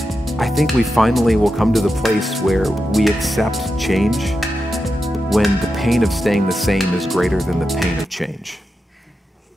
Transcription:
Already playing: C#3 B3 E4
0.10 C#2, kick, shaker
0.27 B3, open hi-hat, shaker
0.39 B4, high bongo, high conga
0.57 open hi-hat, shaker
0.69 B3, finger snap, kick, shaker
0.86 open hi-hat, high conga, low conga, shaker
0.99 E4
1.16 C#4, open hi-hat, high bongo, high conga, shaker
1.28 E2, kick, shaker
1.46 E4, open hi-hat, shaker
1.58 G#1, low conga
1.75 B3, open hi-hat, shaker
1.88 C#2 B4, kick, shaker
2.05 finger snap, open hi-hat, shaker
2.18 B3
2.35 open hi-hat, shaker
2.47 C#2 E4, kick, shaker
2.65 C#4, open hi-hat, shaker
2.77 high bongo, high conga
2.94 E4, open hi-hat, shaker
3.06 finger snap, kick, shaker
3.24 B3, open hi-hat, high conga, low conga, shaker
3.36 B4
3.54 open hi-hat, high bongo, high conga, shaker
3.66 C#2 B3, kick, shaker
3.83 open hi-hat, high bongo, shaker
3.96 E4, low conga
4.13 C#4, open hi-hat, high bongo, shaker
4.25 kick, shaker
4.43 E4, finger snap, open hi-hat, shaker
4.73 B3, open hi-hat, high conga, shaker
4.85 C#2 B4, kick, shaker
5.02 open hi-hat, shaker
5.15 B3, high bongo, high conga
5.32 open hi-hat, shaker
5.44 E4, finger snap, kick, shaker
5.61 C#4, open hi-hat, high conga, low conga, shaker
5.91 E4, open hi-hat, high bongo, high conga, shaker
6.04 E2, kick, shaker
6.21 B3, open hi-hat, shaker
6.34 B4, low conga
6.51 open hi-hat, shaker
6.63 G#1 B3, kick, shaker
6.81 finger snap, open hi-hat, shaker
6.93 E4
7.10 C#4, open hi-hat, shaker
7.22 C#2 B2 G#3 B3, kick, shaker
7.40 open hi-hat, shaker
7.53 G#4, high bongo, high conga
7.69 E4, open hi-hat, shaker
7.82 finger snap, kick, shaker
7.99 G#4, open hi-hat, high conga, low conga, shaker

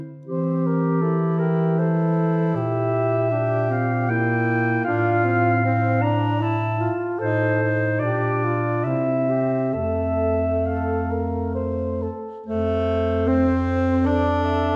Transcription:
0.26 E3 C4 G4 C5
0.67 A#4
1.02 E4 A4
1.38 G4 A#4
1.79 A4 C5
2.54 A#2 G4 E5
3.31 D4 G4
3.70 C4 F5
4.09 A#3 E4 G5
4.85 A2 D4 F4 F5
5.25 C4
5.64 C4
6.02 D4 A#5
6.40 E4 A5
6.80 F4
7.19 A2 D#4 A4 C5
7.63 D#4
7.99 A#2 D4 G4 D5
8.45 F4
8.84 C3 C4 E4 E5
9.29 G4
9.74 F2 A3 A4 E5
10.66 A4 F5
11.11 A#4
11.55 C5
12.03 A4
12.46 F2 A3 C5
13.27 C4 C5
14.03 D4 A4 D5
14.45 E5

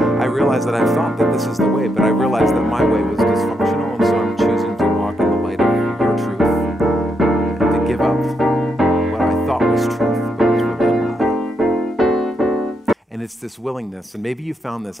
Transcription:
0.00 A#2 F3 A3 C4 D4
0.39 A#2 F3 A3 C4 D4
0.79 A#2 F3 A3 C4 D4
1.19 A#2 F3 A3 C4 D4
1.59 G3 A3 C4 D#4
1.99 G3 A3 C4 D#4
2.20 G5
2.39 D2 F#3 A3 C4 D#4 F#5
2.79 D2 F#3 A3 C4 D#4 D5
3.19 G2 A3 A#3 D4 F4
3.60 G2 A3 A#3 D4 G4
3.99 G2 A3 A#3 D4 F4
4.39 G2 A3 A#3 D4 F4
4.79 F2 G#3 C4 D#4 G4
5.19 F2 G#3 C4 D#4 F4
5.59 A#2 G#3 C4 D4 F4 G4
5.99 A#2 G#3 C4 D4 F4 G4
6.40 D#2 G3 A#3 D4 F4 A4
6.80 D#2 G3 A#3 D4 F4 A4
7.20 D#2 G3 A#3 D4 F4 A4
7.60 D#2 G3 A#3 D4 F4 A4
7.99 C3 A#3 D4 D#4 G4
8.39 C3 A#3 D4 D#4 G4
8.79 F2 A3 C4 D#4 G4
9.19 F2 A3 C4 D#4 G4
9.60 A#2 A3 C4 D4 F4
9.99 A#2 A3 C4 D4 F4
10.39 A#2 A3 C4 D4 F4
10.79 A#2 A3 C4 D4 F4
11.19 A3 C4 D#4 G4
11.59 A3 C4 D#4 F4
11.99 A3 C4 D4 F#4
12.39 A3 C4 D4 F#4
12.88 G2 A#3 D4 F4 A4

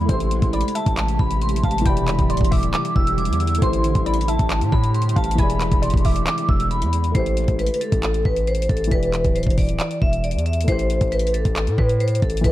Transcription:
Already playing: E3 E4 G#4 D5
0.06 A1 C3 A3 E4 G4 C5 C6, kick, closed hi-hat
0.11 G4 C5
0.20 closed hi-hat
0.31 closed hi-hat
0.42 A1, kick, closed hi-hat
0.53 D5 B5, closed hi-hat
0.61 closed hi-hat
0.68 closed hi-hat
0.75 E5 A5, closed hi-hat
0.86 A1, kick, closed hi-hat
0.97 clap, closed hi-hat
1.08 closed hi-hat
1.19 A1 B5, kick
1.31 closed hi-hat
1.42 C6, closed hi-hat
1.49 closed hi-hat
1.56 closed hi-hat
1.64 A1 F5 A5, kick, closed hi-hat
1.71 closed hi-hat
1.78 E3, closed hi-hat
1.84 E1 D3 G3 E4 G4 G5 B5, kick, closed hi-hat
1.89 D5
1.97 closed hi-hat
2.08 clap, closed hi-hat
2.19 D1, kick, closed hi-hat
2.30 D5 C6, closed hi-hat
2.37 E1, kick, closed hi-hat
2.44 closed hi-hat
2.51 E5 D6, kick, open hi-hat
2.63 D1, closed hi-hat
2.74 D6, clap, closed hi-hat
2.85 closed hi-hat
2.96 E1 E6, kick
3.07 closed hi-hat
3.18 D6, closed hi-hat
3.25 E2, closed hi-hat
3.33 closed hi-hat
3.40 E6, closed hi-hat
3.47 closed hi-hat
3.55 A3, closed hi-hat
3.61 A1 C3 A3 E4 G4 C5 C6, kick, closed hi-hat
3.66 C5
3.73 closed hi-hat
3.84 closed hi-hat
3.95 A1, kick, closed hi-hat
4.06 D5 B5, closed hi-hat
4.14 closed hi-hat
4.21 closed hi-hat
4.28 E5 A5, closed hi-hat
4.39 A1, kick, closed hi-hat
4.50 clap, closed hi-hat
4.61 A2, closed hi-hat
4.72 A2 B5, kick
4.84 closed hi-hat
4.94 C6, closed hi-hat
5.02 closed hi-hat
5.09 closed hi-hat
5.16 A1 F5 A5, kick, closed hi-hat
5.24 closed hi-hat
5.31 closed hi-hat
5.35 E1 D3 E3 G#3 E4 G#5 B5, kick, closed hi-hat
5.40 G#4 D5
5.50 closed hi-hat
5.60 clap, closed hi-hat
5.72 E1, kick, closed hi-hat
5.82 D5 C6, closed hi-hat
5.90 E1, kick, closed hi-hat
5.97 closed hi-hat
6.05 E5 D6, kick, open hi-hat
6.16 closed hi-hat
6.27 D6, clap, closed hi-hat
6.38 closed hi-hat
6.49 E1 E6, kick
6.60 closed hi-hat
6.71 B5, closed hi-hat
6.82 E2, closed hi-hat
6.93 closed hi-hat
7.04 closed hi-hat
7.12 A1 A3 E4 C5, kick, closed hi-hat
7.17 G4 C5
7.26 closed hi-hat
7.37 closed hi-hat
7.48 A1, kick, closed hi-hat
7.59 B4, closed hi-hat
7.66 closed hi-hat
7.74 closed hi-hat
7.81 A4, closed hi-hat
7.92 A1, kick, closed hi-hat
8.03 clap, closed hi-hat
8.14 closed hi-hat
8.25 A1 B4, kick
8.36 closed hi-hat
8.47 C5, closed hi-hat
8.55 closed hi-hat
8.62 closed hi-hat
8.69 A1 A4, kick, closed hi-hat
8.77 closed hi-hat
8.84 E3, closed hi-hat
8.90 E1 E4 G4 B4, kick, closed hi-hat
8.95 D5
9.03 closed hi-hat
9.13 clap, closed hi-hat
9.24 D1, kick, closed hi-hat
9.35 C5, closed hi-hat
9.43 E1, kick, closed hi-hat
9.50 closed hi-hat
9.58 D5, kick, open hi-hat
9.69 D1, closed hi-hat
9.79 D5, clap, closed hi-hat
9.91 closed hi-hat
10.02 E1 E5, kick
10.13 closed hi-hat
10.24 D5, closed hi-hat
10.31 E2, closed hi-hat
10.39 closed hi-hat
10.46 E5, closed hi-hat
10.53 closed hi-hat
10.61 A3, closed hi-hat
10.67 A1 E4 G4 C5, kick, closed hi-hat
10.72 C5
10.79 closed hi-hat
10.90 closed hi-hat
11.01 A1, kick, closed hi-hat
11.12 B4, closed hi-hat
11.19 closed hi-hat
11.27 closed hi-hat
11.34 A4, closed hi-hat
11.45 A1, kick, closed hi-hat
11.56 clap, closed hi-hat
11.67 A2, closed hi-hat
11.78 A2 B4, kick
11.89 closed hi-hat
12.00 C5, closed hi-hat
12.08 closed hi-hat
12.15 closed hi-hat
12.22 A1 A4, kick, closed hi-hat
12.30 closed hi-hat
12.37 closed hi-hat
12.41 E1 E3 E4 B4, kick, closed hi-hat
12.46 G#4

